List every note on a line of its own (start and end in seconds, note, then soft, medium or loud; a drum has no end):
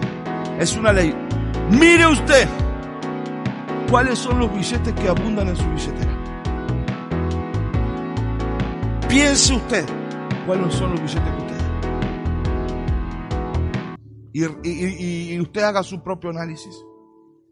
0.00 0.20 E3 medium
0.00 0.20 G#3 medium
0.00 0.20 B3 medium
0.00 0.20 D#4 medium
0.00 0.21 F#4 medium
0.00 snare loud
0.00 closed hi-hat medium
0.25 0.83 E3 medium
0.25 0.83 G#3 medium
0.25 0.84 B3 medium
0.25 0.84 D#4 medium
0.25 0.84 F#4 loud
0.25 closed hi-hat soft
0.45 closed hi-hat medium
0.68 closed hi-hat medium
0.88 1.04 A1 loud
0.88 1.49 E3 medium
0.88 1.49 A3 medium
0.88 1.49 B3 medium
0.88 1.49 C#4 medium
0.88 1.49 F#4 loud
0.88 kick loud
0.88 closed hi-hat soft
1.11 closed hi-hat soft
1.31 1.86 A1 medium
1.31 closed hi-hat medium
1.54 2.12 E3 medium
1.54 2.12 A3 medium
1.54 2.12 B3 medium
1.54 2.12 C#4 medium
1.54 2.13 F#4 medium
1.54 closed hi-hat medium
1.74 snare loud
1.74 closed hi-hat soft
1.97 2.50 A1 medium
1.97 closed hi-hat soft
2.16 2.97 D#3 medium
2.16 2.98 A3 medium
2.16 2.98 B3 medium
2.16 2.98 C#4 medium
2.16 2.98 F#4 loud
2.16 closed hi-hat medium
2.40 closed hi-hat medium
2.59 kick loud
2.59 closed hi-hat soft
2.83 closed hi-hat soft
3.01 3.62 D#3 medium
3.01 3.63 A3 medium
3.01 3.63 B3 medium
3.01 3.63 C#4 medium
3.01 3.63 F#4 medium
3.01 closed hi-hat medium
3.26 closed hi-hat medium
3.46 snare loud
3.46 closed hi-hat medium
3.68 4.26 D#3 medium
3.68 4.26 A3 medium
3.68 4.26 B3 medium
3.68 4.26 C#4 medium
3.68 4.27 F#4 loud
3.68 closed hi-hat soft
3.88 4.04 B1 medium
3.88 closed hi-hat medium
4.11 closed hi-hat soft
4.30 4.47 E1 loud
4.30 4.91 E3 medium
4.30 4.91 G#3 medium
4.30 4.91 B3 medium
4.30 4.92 D#4 medium
4.30 4.92 F#4 loud
4.30 kick loud
4.30 closed hi-hat soft
4.54 closed hi-hat soft
4.74 5.29 E1 medium
4.74 closed hi-hat medium
4.96 5.54 E3 medium
4.96 5.55 G#3 medium
4.96 5.55 B3 medium
4.96 5.55 D#4 medium
4.96 5.55 F#4 medium
4.96 closed hi-hat soft
5.17 snare loud
5.17 closed hi-hat soft
5.40 6.36 E1 medium
5.40 closed hi-hat soft
5.59 6.40 E3 medium
5.59 6.40 G#3 medium
5.59 6.41 B3 medium
5.59 6.41 D#4 medium
5.59 6.41 F#4 loud
5.59 kick loud
5.59 closed hi-hat medium
5.82 closed hi-hat soft
6.02 kick loud
6.02 closed hi-hat soft
6.26 closed hi-hat soft
6.45 7.05 E3 medium
6.45 7.06 G#3 medium
6.45 7.06 B3 medium
6.45 7.06 D#4 medium
6.45 7.06 F#4 medium
6.45 kick medium
6.45 closed hi-hat medium
6.68 6.82 B1 medium
6.68 closed hi-hat soft
6.88 snare loud
6.88 closed hi-hat soft
7.10 7.40 E2 loud
7.10 7.69 E3 medium
7.10 7.69 G#3 medium
7.10 7.69 B3 medium
7.10 7.69 D#4 medium
7.10 7.70 F#4 loud
7.10 closed hi-hat soft
7.31 closed hi-hat medium
7.54 7.68 G#1 medium
7.54 closed hi-hat soft
7.73 7.90 A1 loud
7.73 8.34 E3 medium
7.73 8.34 A3 medium
7.73 8.34 B3 medium
7.73 8.35 C#4 medium
7.73 8.35 F#4 loud
7.73 kick loud
7.73 closed hi-hat soft
7.97 closed hi-hat soft
8.17 8.71 A1 medium
8.17 closed hi-hat medium
8.39 8.97 E3 medium
8.39 8.97 A3 medium
8.39 8.98 B3 medium
8.39 8.98 C#4 medium
8.39 8.98 F#4 medium
8.39 closed hi-hat soft
8.60 snare loud
8.60 closed hi-hat soft
8.83 9.36 A1 medium
8.83 closed hi-hat soft
9.02 9.83 D#3 medium
9.02 9.83 A3 medium
9.02 9.84 B3 medium
9.02 9.84 C#4 medium
9.02 9.84 F#4 loud
9.02 closed hi-hat medium
9.25 closed hi-hat soft
9.45 kick loud
9.45 closed hi-hat soft
9.68 closed hi-hat soft
9.87 10.48 D#3 medium
9.87 10.49 A3 medium
9.87 10.49 B3 medium
9.87 10.49 C#4 medium
9.87 10.49 F#4 medium
9.87 closed hi-hat medium
10.11 closed hi-hat soft
10.31 snare loud
10.31 closed hi-hat soft
10.54 11.12 D#3 medium
10.54 11.12 A3 medium
10.54 11.12 B3 medium
10.54 11.12 C#4 medium
10.54 11.12 F#4 loud
10.54 closed hi-hat soft
10.73 10.90 B1 medium
10.73 closed hi-hat medium
10.97 closed hi-hat soft
11.16 11.33 E1 loud
11.16 11.77 E3 medium
11.16 11.77 G#3 medium
11.16 11.77 B3 medium
11.16 11.77 D#4 medium
11.16 11.78 F#4 loud
11.16 kick loud
11.16 closed hi-hat soft
11.40 closed hi-hat soft
11.59 12.14 E1 medium
11.59 closed hi-hat medium
11.82 12.40 E3 medium
11.82 12.40 G#3 medium
11.82 12.41 B3 medium
11.82 12.41 D#4 medium
11.82 12.41 F#4 medium
11.82 closed hi-hat soft
12.02 snare loud
12.02 closed hi-hat soft
12.25 13.21 E1 medium
12.25 closed hi-hat soft
12.44 13.26 E3 medium
12.44 13.26 G#3 medium
12.44 13.26 B3 medium
12.44 13.26 D#4 medium
12.44 13.27 F#4 loud
12.44 kick loud
12.44 closed hi-hat medium
12.69 closed hi-hat soft
12.88 kick loud
12.88 closed hi-hat soft
13.11 closed hi-hat soft
13.30 13.91 E3 medium
13.30 13.91 G#3 medium
13.30 13.92 B3 medium
13.30 13.92 D#4 medium
13.30 13.92 F#4 medium
13.30 kick medium
13.30 closed hi-hat medium
13.54 13.68 E1 loud
13.54 closed hi-hat soft
13.74 snare loud
13.74 closed hi-hat soft